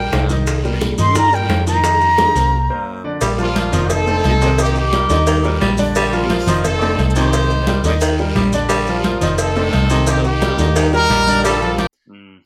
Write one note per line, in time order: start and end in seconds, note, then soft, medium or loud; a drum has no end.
0.00 0.24 G3 medium
0.00 0.24 G4 medium
0.00 0.24 A#4 medium
0.00 0.26 G5 medium
0.12 0.92 C2 medium
0.12 high bongo medium
0.12 low bongo medium
0.12 high conga medium
0.12 short guiro medium
0.12 maracas soft
0.29 0.58 D#3 medium
0.29 0.58 D#4 medium
0.29 0.58 D#5 medium
0.29 high bongo soft
0.29 high conga medium
0.29 short guiro medium
0.29 maracas medium
0.47 high bongo medium
0.47 high conga soft
0.47 long guiro medium
0.47 maracas loud
0.64 0.93 G3 medium
0.64 0.93 G4 medium
0.64 0.93 A#4 medium
0.64 high conga soft
0.64 maracas soft
0.81 high bongo medium
0.81 high conga medium
0.81 short guiro medium
0.81 maracas soft
0.98 1.46 G2 medium
0.98 1.12 D#3 medium
0.98 1.12 D#4 medium
0.98 1.13 D#5 medium
0.98 1.16 C6 medium
0.98 high conga soft
0.98 low conga medium
0.98 short guiro medium
0.98 maracas medium
1.15 1.29 G3 medium
1.15 1.30 G4 medium
1.15 1.30 A#4 medium
1.15 1.36 A#5 loud
1.15 high bongo medium
1.15 high conga soft
1.15 low conga medium
1.15 long guiro medium
1.15 maracas medium
1.33 1.61 G3 medium
1.33 1.61 G4 medium
1.33 1.61 A#4 medium
1.33 1.67 G5 medium
1.33 high conga soft
1.33 maracas soft
1.49 2.30 F2 medium
1.49 high bongo medium
1.49 low bongo medium
1.49 high conga medium
1.49 short guiro medium
1.49 maracas soft
1.67 1.81 D#3 medium
1.67 1.81 D#4 medium
1.67 1.82 D#5 medium
1.67 2.84 A#5 loud
1.67 short guiro medium
1.67 maracas medium
1.84 2.12 D#3 medium
1.84 2.13 D#4 medium
1.84 2.13 D#5 medium
1.84 high bongo medium
1.84 high conga soft
1.84 long guiro medium
1.84 maracas loud
2.01 high bongo soft
2.01 high conga soft
2.01 maracas soft
2.18 2.33 D#3 medium
2.18 2.33 D#4 medium
2.18 2.33 D#5 medium
2.18 high bongo medium
2.18 high conga medium
2.18 short guiro medium
2.18 maracas soft
2.35 2.67 C2 medium
2.35 2.64 A#3 medium
2.35 2.64 A#4 medium
2.35 2.64 C5 medium
2.35 short guiro medium
2.35 maracas medium
2.70 2.98 A#3 medium
2.70 2.98 A#4 medium
2.70 2.98 C5 medium
3.04 3.18 D3 medium
3.04 3.18 D4 medium
3.04 3.19 D5 medium
3.21 3.69 A#1 medium
3.21 3.49 G3 medium
3.21 cowbell loud
3.21 high conga soft
3.21 long guiro medium
3.21 maracas loud
3.38 3.53 F3 medium
3.38 3.87 A#3 medium
3.38 3.88 D4 medium
3.38 3.53 F4 medium
3.38 3.88 F4 medium
3.38 3.53 A#4 medium
3.38 high conga soft
3.38 maracas soft
3.55 3.69 F3 medium
3.55 3.70 F4 medium
3.55 3.70 A#4 medium
3.55 cowbell medium
3.55 high conga medium
3.55 short guiro medium
3.55 maracas soft
3.72 4.21 F1 loud
3.72 4.01 D#3 loud
3.72 3.91 F3 medium
3.72 4.01 D#4 medium
3.72 4.01 D#5 medium
3.72 high conga soft
3.72 low conga medium
3.72 short guiro medium
3.72 maracas medium
3.90 4.55 C4 medium
3.90 4.55 D#4 medium
3.90 4.59 A4 loud
3.90 cowbell loud
3.90 high conga soft
3.90 low conga medium
3.90 long guiro medium
3.90 maracas loud
4.07 4.25 D3 medium
4.07 4.35 A3 medium
4.07 4.35 A4 medium
4.07 4.36 C5 medium
4.07 high conga soft
4.07 maracas soft
4.24 5.04 C2 loud
4.24 cowbell medium
4.24 high conga medium
4.24 short guiro medium
4.24 maracas soft
4.40 4.81 C3 medium
4.40 4.56 D#3 medium
4.40 4.56 D#4 medium
4.40 4.56 D#5 medium
4.40 short guiro medium
4.40 maracas medium
4.58 4.87 D#3 medium
4.58 4.76 A#3 medium
4.58 4.87 D#4 medium
4.58 4.76 D#4 medium
4.58 4.76 G4 medium
4.58 4.87 D#5 medium
4.58 cowbell loud
4.58 high conga soft
4.58 long guiro medium
4.58 maracas loud
4.75 5.76 A#3 medium
4.75 5.76 D#4 medium
4.75 5.76 G4 medium
4.75 high conga soft
4.75 maracas soft
4.93 5.07 G3 medium
4.93 5.07 G4 medium
4.93 5.07 A#4 medium
4.93 cowbell medium
4.93 high conga medium
4.93 short guiro medium
4.93 maracas soft
5.10 5.58 D#2 loud
5.10 5.19 D3 medium
5.10 5.39 D#3 medium
5.10 5.39 D#4 medium
5.10 5.39 D#5 loud
5.10 short guiro medium
5.10 maracas medium
5.27 5.46 D#3 medium
5.27 cowbell loud
5.27 high conga soft
5.27 long guiro medium
5.27 maracas medium
5.44 5.73 G3 medium
5.44 5.73 G4 medium
5.44 5.73 A#4 medium
5.44 high conga soft
5.44 maracas soft
5.61 6.41 A#1 loud
5.61 5.79 G3 medium
5.61 cowbell medium
5.61 high conga medium
5.61 short guiro medium
5.61 maracas soft
5.77 6.07 D3 loud
5.77 6.07 D4 loud
5.77 6.07 D5 medium
5.77 high conga medium
5.77 short guiro medium
5.77 maracas medium
5.95 6.24 G3 loud
5.95 cowbell loud
5.95 high conga soft
5.95 long guiro medium
5.95 maracas loud
6.07 6.14 G4 medium
6.13 6.27 F3 medium
6.13 6.62 A#3 medium
6.13 6.62 D4 medium
6.13 6.27 F4 medium
6.13 6.65 F4 medium
6.13 6.28 A#4 medium
6.13 high conga soft
6.13 maracas soft
6.30 6.44 F3 medium
6.30 6.45 F4 medium
6.30 6.45 A#4 medium
6.30 cowbell medium
6.30 high conga medium
6.30 short guiro medium
6.30 maracas soft
6.47 6.95 F1 medium
6.47 6.76 D#3 medium
6.47 6.66 F3 medium
6.47 6.76 D#4 loud
6.47 6.76 D#5 loud
6.47 high conga soft
6.47 low conga medium
6.47 short guiro medium
6.47 maracas medium
6.64 7.30 C4 medium
6.64 7.16 D#4 medium
6.64 7.13 A4 loud
6.64 cowbell loud
6.64 high conga soft
6.64 low conga medium
6.64 long guiro medium
6.64 maracas loud
6.81 6.99 D3 medium
6.81 7.10 A3 medium
6.81 7.10 A4 medium
6.81 7.10 C5 medium
6.81 high conga soft
6.81 maracas soft
6.98 7.79 C2 loud
6.98 cowbell medium
6.98 high conga medium
6.98 short guiro medium
6.98 maracas soft
7.16 7.56 C3 medium
7.16 7.31 D#3 medium
7.16 7.31 D#4 medium
7.16 7.81 D#4 medium
7.16 7.81 G4 medium
7.16 7.85 C5 loud
7.16 7.31 D#5 medium
7.16 short guiro medium
7.16 maracas medium
7.33 7.62 D#3 medium
7.33 7.62 D#4 medium
7.33 7.62 D#5 medium
7.33 cowbell loud
7.33 long guiro medium
7.33 maracas loud
7.50 high conga soft
7.50 maracas soft
7.67 7.82 G3 medium
7.67 7.82 G4 medium
7.67 7.82 A#4 medium
7.67 cowbell medium
7.67 high conga loud
7.67 short guiro medium
7.67 maracas soft
7.84 8.32 D#2 medium
7.84 7.94 D3 medium
7.84 8.13 D#3 medium
7.84 8.14 D#4 medium
7.84 8.14 D#5 medium
7.84 short guiro medium
7.84 maracas medium
8.01 8.19 D#3 medium
8.01 cowbell loud
8.01 high conga soft
8.01 long guiro medium
8.01 maracas loud
8.18 8.47 G3 medium
8.18 8.48 G4 medium
8.18 8.48 A#4 medium
8.18 high conga soft
8.18 maracas soft
8.35 9.16 A#1 medium
8.35 8.53 G3 medium
8.35 cowbell medium
8.35 high conga medium
8.35 short guiro medium
8.35 maracas soft
8.53 8.82 D3 medium
8.53 8.82 D4 medium
8.53 8.82 D5 medium
8.53 high conga medium
8.53 short guiro medium
8.53 maracas medium
8.69 8.97 G3 loud
8.69 cowbell loud
8.69 high conga soft
8.69 long guiro medium
8.69 maracas loud
8.87 9.02 F3 medium
8.87 9.36 A#3 medium
8.87 9.36 D4 medium
8.87 9.02 F4 medium
8.87 9.36 F4 medium
8.87 9.02 A#4 medium
8.87 high conga soft
8.87 maracas soft
9.04 9.19 F3 medium
9.04 9.19 F4 medium
9.04 9.19 A#4 medium
9.04 cowbell medium
9.04 high conga medium
9.04 short guiro medium
9.04 maracas soft
9.21 9.69 F1 loud
9.21 9.50 D#3 loud
9.21 9.39 F3 medium
9.21 9.50 D#4 medium
9.21 9.50 D#5 loud
9.21 high conga soft
9.21 low conga medium
9.21 short guiro medium
9.21 maracas medium
9.38 10.04 C4 medium
9.38 10.04 D#4 medium
9.38 10.08 A4 loud
9.38 cowbell loud
9.38 high conga soft
9.38 long guiro medium
9.38 maracas loud
9.56 9.74 D3 medium
9.56 9.84 A3 medium
9.56 9.84 A4 medium
9.56 9.84 C5 medium
9.56 high conga soft
9.56 maracas soft
9.73 10.53 C2 loud
9.73 cowbell medium
9.73 high conga medium
9.73 short guiro medium
9.73 maracas soft
9.90 10.30 C3 medium
9.90 10.05 D#3 loud
9.90 10.05 D#4 medium
9.90 10.05 D#5 loud
9.90 short guiro medium
9.90 maracas medium
10.07 10.36 D#3 medium
10.07 10.25 A#3 medium
10.07 10.36 D#4 medium
10.07 10.25 D#4 medium
10.07 10.23 G4 loud
10.07 10.36 D#5 medium
10.07 cowbell loud
10.07 long guiro medium
10.07 maracas loud
10.24 10.90 A#3 medium
10.24 10.90 D#4 medium
10.24 10.89 G4 medium
10.24 high conga soft
10.24 maracas soft
10.41 10.56 G3 medium
10.41 10.56 G4 medium
10.41 10.56 A#4 medium
10.41 cowbell medium
10.41 high conga loud
10.41 short guiro medium
10.41 maracas soft
10.58 11.06 D#2 medium
10.58 10.69 D3 medium
10.58 10.87 D#3 medium
10.58 10.87 D#4 loud
10.58 10.87 D#5 medium
10.58 short guiro medium
10.58 maracas medium
10.76 10.94 D#3 medium
10.76 cowbell loud
10.76 high conga soft
10.76 long guiro medium
10.76 maracas loud
10.93 11.21 G3 medium
10.93 11.42 D#4 medium
10.93 11.21 G4 medium
10.93 11.42 G4 medium
10.93 11.41 A#4 loud
10.93 11.22 A#4 medium
10.93 high conga soft
10.93 maracas soft
11.10 11.87 A#1 loud
11.10 11.28 G3 medium
11.10 cowbell medium
11.10 high conga medium
11.10 short guiro medium
11.10 maracas soft
11.27 11.56 D3 medium
11.27 11.56 D4 loud
11.27 11.56 D5 loud
11.27 high conga medium
11.27 short guiro medium
11.27 maracas medium
11.44 11.73 G3 medium
11.44 11.79 D4 medium
11.44 11.87 F4 medium
11.44 11.76 A4 loud
11.44 cowbell loud
11.44 long guiro medium
11.44 maracas loud
11.62 11.76 F3 medium
11.62 11.76 F4 medium
11.62 11.76 A#4 medium
11.62 high conga soft
11.62 maracas soft
11.78 11.87 F3 medium
11.78 11.87 A#3 medium
11.78 11.87 D4 medium
11.78 11.87 F4 medium
11.78 11.87 G4 loud
11.78 11.87 A#4 medium
11.78 cowbell medium
11.78 high conga medium
11.78 short guiro medium
11.78 maracas soft